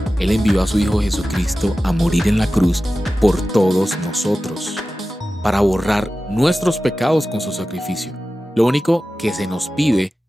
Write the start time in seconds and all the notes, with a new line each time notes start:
Already playing: C#3 G#3 B3 E4
0.06 G#3, kick, closed hi-hat, tambourine
0.17 C#2 C#4, closed hi-hat, tambourine
0.28 C#2 E4, open hi-hat, tambourine
0.38 C#2 G#3, open hi-hat, tambourine
0.49 C#4, kick, clap, closed hi-hat, tambourine
0.60 C#2 E4, closed hi-hat, tambourine
0.71 C#2 G#3, open hi-hat, tambourine
0.81 C#2 C#4, closed hi-hat, tambourine
0.92 E4, kick, closed hi-hat, tambourine
1.03 C#2 G#3, closed hi-hat, tambourine
1.13 C#2 C#4, open hi-hat, tambourine, high conga
1.24 C#2 E4, clap, closed hi-hat, tambourine
1.35 G#3, kick, clap, closed hi-hat, tambourine
1.46 D#2 C#4, closed hi-hat, tambourine
1.56 C#2 E4, open hi-hat, tambourine
1.67 C#2 G#3, closed hi-hat, tambourine
1.78 G#3 B3 D#4, kick, closed hi-hat, tambourine
1.88 G#1 B3, closed hi-hat, tambourine
1.99 G#1 D#3, open hi-hat, tambourine
2.10 G#1 G#3, open hi-hat, tambourine
2.21 B3, kick, clap, closed hi-hat, tambourine
2.31 G#1 D#3, closed hi-hat, tambourine
2.42 G#1 G#3, open hi-hat, tambourine
2.53 G#1 B3, closed hi-hat, tambourine
2.63 D#3, kick, closed hi-hat, tambourine
2.74 G#1 G#3, closed hi-hat, tambourine
2.85 G#1 B3, open hi-hat, tambourine
2.96 G#1 D#3, closed hi-hat, tambourine
3.06 G#3, kick, clap, closed hi-hat, tambourine
3.17 A#1 B3, closed hi-hat, tambourine
3.28 G#1 D#3, open hi-hat, tambourine
3.38 G#1 G#3, closed hi-hat, tambourine, high conga
3.49 B3, closed hi-hat, tambourine
3.60 D#3, closed hi-hat, tambourine
3.71 G#3, open hi-hat, tambourine
3.81 B3, open hi-hat, tambourine, high conga
3.92 D#3, clap, closed hi-hat, tambourine
4.03 G#3, closed hi-hat, tambourine
4.13 B3, open hi-hat, tambourine
4.24 D#3, closed hi-hat, tambourine
4.35 G#3, closed hi-hat, tambourine
4.46 B3, closed hi-hat, tambourine
4.56 D#3, open hi-hat, tambourine, high conga
4.67 G#3, clap, closed hi-hat, tambourine
4.78 B3, clap, closed hi-hat, tambourine
4.88 D#3, closed hi-hat, tambourine
4.99 G#3, open hi-hat, tambourine
5.10 B3, closed hi-hat, tambourine
5.20 B2 F#3 A#3 D#4 A#5, sub drop
5.85 F#5
6.49 D#5
7.13 D#5
7.78 F#5
8.63 E2 E3 G#3 C#4 B5
9.28 G#5
9.92 B5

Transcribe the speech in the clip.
Él envió a su Hijo Jesucristo a morir en la cruz por todos nosotros, para borrar nuestros pecados con su sacrificio. Lo único que se nos pide